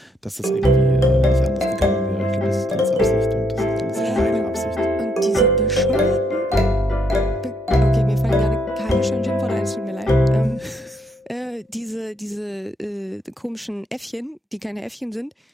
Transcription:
0.44 0.65 G4 medium
0.63 1.40 C2 medium
0.63 1.24 C4 medium
0.63 1.24 E4 medium
0.63 1.23 G4 medium
0.63 1.03 B4 medium
0.63 1.25 C5 medium
1.02 1.24 C5 medium
1.23 1.60 C4 medium
1.23 1.60 E4 medium
1.23 1.60 G4 medium
1.23 1.60 C5 medium
1.23 1.62 D5 medium
1.61 1.81 C4 soft
1.61 1.82 E4 soft
1.61 1.82 C5 soft
1.61 1.83 E5 medium
1.81 2.58 G2 medium
1.81 2.19 C4 soft
1.81 2.20 E4 medium
1.81 2.19 G4 soft
1.81 2.18 C5 medium
1.81 2.70 D5 loud
2.20 2.41 C4 soft
2.20 2.42 E4 soft
2.20 2.41 C5 soft
2.41 2.99 C4 medium
2.41 2.99 E4 medium
2.41 2.99 G4 soft
2.41 3.00 C5 medium
2.71 2.79 D5 medium
2.79 2.95 C5 medium
2.96 3.76 A1 medium
2.96 3.58 C4 medium
2.96 3.59 E4 medium
2.96 3.57 G4 medium
2.96 3.92 A4 medium
2.96 3.00 B4 soft
3.00 3.59 A4 medium
3.58 3.95 C4 medium
3.58 3.95 E4 medium
3.58 3.95 G4 medium
3.58 3.93 A4 medium
3.95 4.16 C4 soft
3.95 4.17 E4 soft
3.95 4.17 A4 soft
4.16 4.95 E2 medium
4.16 4.55 C4 medium
4.16 4.55 E4 medium
4.16 4.54 G4 medium
4.16 4.53 A4 medium
4.54 4.76 C4 soft
4.54 4.77 E4 soft
4.54 4.76 A4 medium
4.77 5.35 C4 medium
4.77 5.35 E4 medium
4.77 5.34 G4 medium
4.77 5.36 A4 medium
5.16 5.37 G4 medium
5.34 6.12 G1 medium
5.34 5.93 D4 medium
5.34 5.94 F4 medium
5.34 5.93 G4 medium
5.34 5.75 B4 medium
5.34 5.95 C5 medium
5.76 5.83 C5 medium
5.93 6.31 D4 medium
5.93 6.30 F4 medium
5.93 6.31 G4 medium
5.93 6.30 C5 medium
5.93 5.96 E5 medium
5.99 6.52 D5 medium
6.31 6.51 D4 soft
6.31 6.52 F4 soft
6.31 6.53 C5 soft
6.52 7.30 G1 medium
6.52 6.90 D4 soft
6.52 6.89 F4 medium
6.52 6.90 G4 medium
6.52 6.88 B4 medium
6.52 6.55 F5 medium
6.57 7.09 E5 loud
6.90 7.11 D4 soft
6.90 7.11 F4 soft
6.90 7.12 B4 soft
7.10 7.70 D4 medium
7.10 7.71 F4 medium
7.10 7.70 G4 medium
7.10 7.71 B4 medium
7.10 7.14 E5 medium
7.15 7.69 D5 medium
7.68 8.48 C2 medium
7.68 8.29 C4 medium
7.68 8.31 E4 medium
7.68 8.28 G4 medium
7.68 8.31 B4 medium
7.68 7.72 F5 medium
7.74 8.33 E5 medium
8.29 8.67 C4 medium
8.29 8.67 E4 medium
8.29 8.67 G4 medium
8.29 8.66 B4 medium
8.29 8.92 D5 medium
8.67 8.88 C4 soft
8.67 8.89 E4 soft
8.67 8.89 B4 soft
8.89 9.65 G2 medium
8.89 9.26 C4 medium
8.89 9.26 E4 medium
8.89 9.26 G4 soft
8.89 9.25 B4 medium
8.89 9.45 C5 medium
9.26 9.47 C4 soft
9.26 9.48 E4 soft
9.26 9.48 B4 soft
9.48 10.07 C4 medium
9.48 10.08 E4 medium
9.48 10.06 G4 soft
9.48 10.09 B4 soft
10.06 10.42 C2 medium
10.06 10.37 C4 medium
10.06 10.38 E4 medium
10.06 10.37 G4 medium
10.06 10.38 B4 medium
10.06 10.43 C5 medium

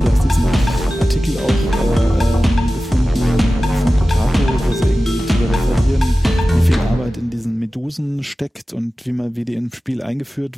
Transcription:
0.00 0.17 G1 medium
0.00 6.69 B2 medium
0.00 6.69 E3 medium
0.00 6.69 E4 medium
0.00 6.69 A4 medium
0.06 kick loud
0.06 ride medium
0.19 0.41 E1 loud
0.30 open hi-hat loud
0.30 high woodblock medium
0.43 0.65 E1 loud
0.53 kick loud
0.53 snare loud
0.53 ride medium
0.67 0.76 E1 loud
0.67 high woodblock medium
0.78 0.89 E1 loud
0.78 open hi-hat loud
0.91 1.12 G4 medium
1.01 kick loud
1.01 ride medium
1.25 open hi-hat loud
1.38 1.45 G4 medium
1.38 snare soft
1.49 1.57 G4 medium
1.49 kick loud
1.49 snare loud
1.49 ride medium
1.62 1.95 E1 loud
1.73 open hi-hat medium
1.73 high woodblock medium
1.96 2.08 D2 loud
1.96 2.34 E4 medium
1.96 kick loud
1.96 ride medium
2.10 2.32 E1 loud
2.20 open hi-hat loud
2.20 high woodblock medium
2.34 2.66 E1 medium
2.44 kick loud
2.44 snare loud
2.44 ride medium
2.58 high woodblock medium
2.68 open hi-hat medium
2.92 3.14 E1 loud
2.92 kick loud
2.92 ride medium
3.16 3.62 E1 loud
3.16 open hi-hat loud
3.39 kick loud
3.39 snare loud
3.39 ride medium
3.63 3.98 G1 loud
3.63 open hi-hat medium
3.63 high woodblock medium
3.87 kick loud
3.87 ride medium
4.01 4.22 E1 loud
4.11 open hi-hat loud
4.11 high woodblock medium
4.24 4.46 E1 loud
4.34 kick loud
4.34 snare loud
4.34 ride medium
4.48 4.57 E1 loud
4.48 high woodblock medium
4.58 4.70 E1 loud
4.58 open hi-hat medium
4.72 4.93 G4 medium
4.82 kick loud
4.82 ride medium
5.06 5.27 E4 medium
5.06 open hi-hat loud
5.19 snare soft
5.30 kick loud
5.30 snare loud
5.30 ride medium
5.43 5.76 E1 loud
5.54 open hi-hat medium
5.54 high woodblock medium
5.77 6.23 E1 loud
5.77 kick loud
5.77 ride medium
6.01 open hi-hat loud
6.01 high woodblock medium
6.25 6.47 E1 loud
6.25 6.73 A4 loud
6.25 kick loud
6.25 snare loud
6.25 ride medium
6.39 high woodblock medium
6.49 6.71 E2 loud
6.49 open hi-hat medium
6.73 6.95 E1 loud
6.73 6.95 B2 medium
6.73 6.95 E3 medium
6.73 6.95 E4 medium
6.73 6.95 B4 medium
6.73 snare loud
6.73 clap medium

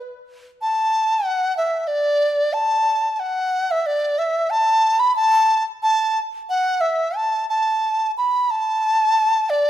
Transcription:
0.62 1.28 A5 medium
1.26 1.57 F#5 medium
1.57 1.89 E5 medium
1.87 2.55 D5 medium
2.53 3.16 A5 medium
3.16 3.73 F#5 medium
3.16 3.21 A5 medium
3.71 3.88 E5 medium
3.86 4.20 D5 medium
4.18 4.52 E5 medium
4.50 5.01 A5 medium
4.99 5.15 B5 medium
5.16 5.64 A5 loud
5.83 6.20 A5 loud
6.50 6.82 F#5 medium
6.81 7.17 E5 medium
7.16 7.49 A5 medium
7.49 8.12 A5 medium
8.18 8.52 B5 medium
8.51 9.51 A5 medium
9.50 9.69 D5 medium

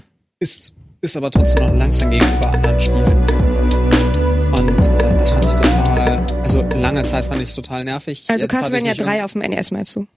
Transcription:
1.35 2.20 B1 loud
1.35 8.17 B3 medium
1.35 8.17 D4 medium
1.35 8.17 B4 medium
1.35 1.75 D5 medium
1.35 kick loud
1.57 cross-stick medium
1.57 closed hi-hat medium
1.68 kick medium
2.00 2.23 E5 loud
2.00 open hi-hat loud
2.21 2.84 B1 medium
2.21 2.66 F#5 loud
2.21 snare loud
2.21 clap medium
2.43 closed hi-hat medium
2.54 cross-stick soft
2.64 2.86 D5 loud
2.64 cross-stick medium
2.86 3.70 B1 loud
2.86 3.26 C#5 medium
2.86 closed hi-hat medium
3.07 kick loud
3.28 cross-stick medium
3.28 closed hi-hat medium
3.40 kick medium
3.71 4.12 B1 loud
3.71 open hi-hat medium
3.93 snare loud
3.93 clap medium
4.14 4.55 D2 loud
4.14 closed hi-hat medium
4.57 4.77 F#1 loud
4.57 closed hi-hat medium
4.68 cross-stick medium
4.78 5.62 B1 medium
4.78 5.45 D5 loud
4.78 kick loud
4.78 high conga loud
5.00 cross-stick medium
5.00 closed hi-hat medium
5.11 kick medium
5.11 high conga medium
5.32 low conga medium
5.42 5.66 E5 loud
5.42 open hi-hat medium
5.42 high conga loud
5.64 6.27 B1 loud
5.64 6.30 F#5 loud
5.64 snare loud
5.64 clap medium
5.75 high conga medium
5.86 closed hi-hat medium
5.96 cross-stick medium
5.96 low conga medium
6.07 cross-stick medium
6.18 high conga loud
6.28 7.12 B1 loud
6.28 8.00 D5 loud
6.28 closed hi-hat medium
6.49 kick loud
6.49 high conga loud
6.71 cross-stick medium
6.71 closed hi-hat medium
6.82 kick medium
6.82 high conga medium
7.04 snare soft
7.04 low conga loud
7.13 7.55 B1 loud
7.13 open hi-hat loud
7.13 high conga loud
7.35 snare loud
7.35 clap medium
7.46 high conga medium
7.57 7.98 D2 loud
7.57 closed hi-hat medium
7.88 closed hi-hat soft
7.88 high conga loud
7.99 8.19 C#2 medium
7.99 closed hi-hat medium
8.11 cross-stick medium

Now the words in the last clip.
ist, ist aber trotzdem noch langsam gegenüber anderen Spielen. Und äh, das fand ich total, also lange Zeit fand ich es total nervig. Also Castlevania mich 3 auf dem NES meinst du?